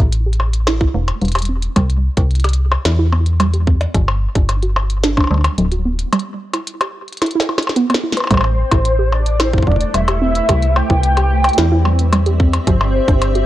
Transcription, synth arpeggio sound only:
0.26 0.35 G4 medium
0.67 0.76 E4 loud
0.81 0.94 E4 loud
0.94 1.03 A3 medium
1.22 1.30 G3 loud
1.35 1.44 G4 medium
1.49 1.58 C4 medium
1.76 1.85 G3 loud
2.17 2.22 E4 medium
2.44 2.53 G4 medium
2.85 2.94 E4 loud
2.99 3.12 E4 loud
3.12 3.21 B3 medium
3.40 3.48 G3 loud
3.54 3.62 G4 medium
3.67 3.76 C4 medium
3.94 4.03 F#3 loud
4.35 4.41 D4 medium
4.63 4.71 F#4 medium
5.04 5.12 D4 loud
5.17 5.30 D4 medium
5.31 5.39 G3 medium
5.58 5.67 F#3 loud
5.72 5.80 F#4 medium
5.85 5.94 B3 medium
6.13 6.21 G3 loud
6.53 6.59 E4 medium
6.81 6.89 G4 medium
7.22 7.30 E4 loud
7.35 7.48 E4 loud
7.49 7.62 E4 medium
7.76 7.85 B3 loud
7.90 7.98 B3 medium
8.04 8.12 E4 medium
8.17 8.22 B4 medium
8.31 8.39 G3 loud
8.72 8.77 E4 medium
8.99 9.08 G4 medium
9.40 9.48 E4 loud
9.53 9.66 E4 loud
9.67 9.76 G3 medium
9.94 10.03 G3 medium
10.08 10.17 G4 medium
10.22 10.30 C4 medium
10.49 10.58 G3 loud
10.90 10.95 E4 medium
11.17 11.26 G4 medium
11.58 11.67 E4 loud
11.72 11.85 E4 loud
11.85 11.94 G3 medium
12.13 12.21 G3 loud
12.26 12.35 G4 medium
12.40 12.48 C4 medium
12.67 12.76 F#3 loud
13.08 13.13 D4 medium
13.35 13.44 F#4 medium

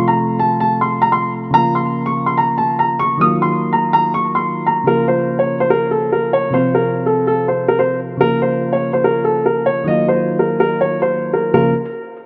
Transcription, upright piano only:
0.08 0.37 A#5 medium
0.39 0.58 A5 medium
0.60 0.79 A5 medium
0.81 1.00 C6 medium
1.02 1.11 A#5 medium
1.12 1.31 C6 medium
1.54 1.72 A#5 loud
1.75 2.04 C6 medium
2.06 2.24 C#6 medium
2.26 2.36 C6 medium
2.38 2.56 A#5 medium
2.58 2.76 A5 medium
2.79 2.98 A#5 medium
2.99 3.18 C#6 medium
3.21 3.39 D#6 medium
3.42 3.71 C6 medium
3.73 3.91 A#5 medium
3.93 4.12 A#5 medium
4.14 4.33 C#6 medium
4.35 4.64 C6 medium
4.67 4.85 A#5 medium
4.87 5.06 A#4 medium
5.08 5.37 C5 medium
5.39 5.58 C#5 medium
5.60 5.70 C5 medium
5.70 5.89 A#4 medium
5.91 6.10 A4 medium
6.12 6.31 A#4 medium
6.33 6.52 C#5 medium
6.54 6.72 C5 medium
6.75 7.04 A#4 medium
7.06 7.25 A4 medium
7.27 7.46 A4 medium
7.48 7.66 C5 medium
7.68 7.78 A#4 medium
7.79 7.97 C5 medium
8.21 8.39 A#4 loud
8.42 8.71 C5 medium
8.73 8.91 C#5 medium
8.93 9.03 C5 medium
9.04 9.23 A#4 medium
9.24 9.43 A4 medium
9.46 9.64 A#4 medium
9.66 9.85 C#5 medium
9.88 10.06 D#5 medium
10.08 10.38 C5 medium
10.39 10.58 A#4 medium
10.60 10.79 A#4 medium
10.81 10.99 C#5 medium
11.02 11.31 C5 medium
11.33 11.52 A#4 medium
11.54 11.73 A#4 medium

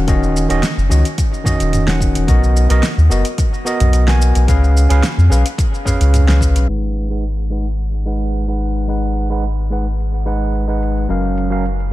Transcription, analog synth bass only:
0.08 0.47 D#1 medium
0.50 0.61 D#1 medium
0.77 0.89 F#1 loud
0.91 1.03 C#2 medium
1.60 2.12 D#1 medium
2.15 2.26 D#1 medium
2.28 2.67 B1 medium
2.70 2.81 B1 medium
2.98 3.09 D#2 loud
3.11 3.23 F#1 medium
3.80 4.32 B1 medium
4.36 4.47 B1 medium
4.48 4.87 C#2 medium
4.90 5.01 C#2 medium
5.18 5.29 F2 loud
5.31 5.43 B1 medium
6.00 6.27 C#2 medium
6.28 6.57 C#2 medium
6.56 6.67 B1 medium
6.69 11.06 G#1 medium
11.09 11.92 F#1 medium

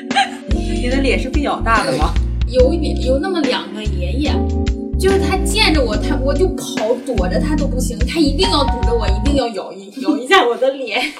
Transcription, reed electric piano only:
0.00 0.49 A#3 medium
0.00 0.51 B3 medium
0.00 0.52 C#4 medium
0.00 0.52 F#4 medium
0.48 2.54 G#3 medium
0.48 2.55 A#3 medium
0.53 2.57 D#4 medium
0.53 2.58 F4 medium
2.56 4.21 G#3 medium
2.56 4.23 C#4 medium
2.61 4.24 D#4 medium
2.61 4.25 F4 medium
4.25 5.09 A3 medium
4.25 5.09 B3 medium
4.25 5.08 C#4 medium
4.25 4.35 F#4 medium
4.35 5.10 G4 medium
5.08 5.92 G3 medium
5.08 5.93 C#4 medium
5.08 5.93 E4 medium
5.08 5.94 G4 medium
5.92 7.16 A#3 medium
5.92 7.18 B3 medium
5.92 7.18 C#4 medium
5.92 6.02 F4 medium
6.02 7.22 F#4 medium
7.15 9.21 G#3 medium
7.15 9.22 A#3 medium
7.20 9.24 F3 medium
7.20 9.23 D#4 medium
8.43 8.66 A#5 medium
8.68 9.23 F#5 medium
9.23 9.39 G#3 medium
9.23 9.39 C#4 medium
9.28 9.39 D#4 medium
9.28 9.36 E4 medium

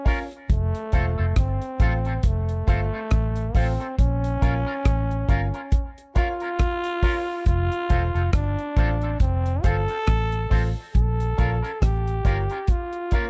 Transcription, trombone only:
0.00 0.28 C#4 medium
0.52 1.39 A3 medium
1.38 2.28 C4 medium
2.26 2.69 A3 medium
2.70 3.58 A3 loud
3.57 3.98 C4 medium
3.99 5.88 C#4 loud
6.16 7.43 F4 loud
7.48 8.30 F4 loud
8.34 9.17 D4 medium
9.21 9.66 C4 loud
9.65 10.71 A4 loud
10.95 11.84 A4 loud
11.83 12.72 G4 medium
12.71 13.16 F4 medium
13.15 13.29 A#3 medium

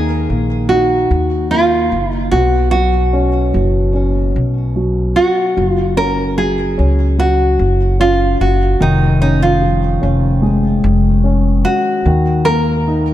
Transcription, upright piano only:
0.00 2.28 D#3 soft
0.00 0.27 A#3 soft
0.00 0.68 D#4 soft
0.29 1.50 A#3 soft
0.70 2.28 D#4 soft
1.51 2.30 A#3 soft
2.32 5.53 B2 medium
2.73 3.52 F#3 soft
3.13 3.92 C#4 soft
3.54 4.74 F#3 soft
3.94 5.52 C#4 soft
4.76 5.54 F#3 soft
5.57 6.36 F#3 medium
5.97 6.76 C#4 soft
6.38 7.17 F#3 soft
6.78 7.98 C#4 soft
7.18 8.77 F#3 soft
8.00 8.78 C#4 soft
8.80 12.01 D#3 medium
9.21 10.00 C#4 soft
9.62 11.20 F3 soft
10.01 11.22 C#4 soft
10.42 12.01 G#3 soft
11.24 12.03 C#4 soft
12.06 13.13 D#3 medium
12.46 13.13 A#3 soft
12.88 13.13 D#4 soft

